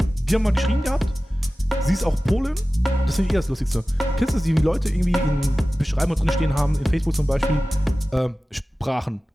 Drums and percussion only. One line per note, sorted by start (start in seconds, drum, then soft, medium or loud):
0.00 kick loud
0.00 shaker soft
0.17 shaker soft
0.29 closed hi-hat medium
0.29 shaker medium
0.45 shaker soft
0.57 snare loud
0.57 shaker soft
0.86 closed hi-hat medium
0.86 shaker medium
1.01 kick medium
1.01 shaker soft
1.15 shaker soft
1.43 closed hi-hat medium
1.43 shaker medium
1.60 shaker soft
1.71 snare loud
1.71 shaker soft
2.00 closed hi-hat medium
2.00 shaker medium
2.17 shaker soft
2.28 kick loud
2.28 shaker soft
2.45 shaker soft
2.57 closed hi-hat medium
2.57 shaker medium
2.74 shaker soft
2.86 snare loud
2.86 shaker soft
3.14 closed hi-hat medium
3.14 shaker medium
3.30 kick loud
3.30 shaker soft
3.44 shaker soft
3.71 closed hi-hat medium
3.71 shaker medium
3.88 shaker soft
4.00 snare loud
4.00 shaker soft
4.28 kick loud
4.28 closed hi-hat medium
4.28 shaker medium
4.46 shaker soft
4.57 kick loud
4.57 shaker soft
4.74 shaker soft
4.86 closed hi-hat medium
4.86 shaker medium
5.02 shaker soft
5.14 snare loud
5.14 shaker soft
5.43 closed hi-hat medium
5.43 shaker medium
5.59 kick loud
5.59 shaker soft
5.72 shaker soft
6.00 closed hi-hat medium
6.00 shaker medium
6.17 shaker soft
6.29 snare loud
6.29 shaker soft
6.57 closed hi-hat medium
6.57 shaker medium
6.74 shaker soft
6.86 kick loud
6.86 shaker soft
7.02 shaker soft
7.14 closed hi-hat medium
7.14 shaker medium
7.31 shaker soft
7.43 snare loud
7.43 shaker soft
7.71 closed hi-hat medium
7.71 shaker medium
7.87 kick loud
7.87 shaker soft
8.01 shaker soft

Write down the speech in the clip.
wir haben mal geschrieben gehabt, sie ist auch Polin. Das finde ich eher das Lustigste. Kennst du das, wie Leute irgendwie in Beschreibung drin stehen haben, in Facebook zum Beispiel, ähm, Sprachen.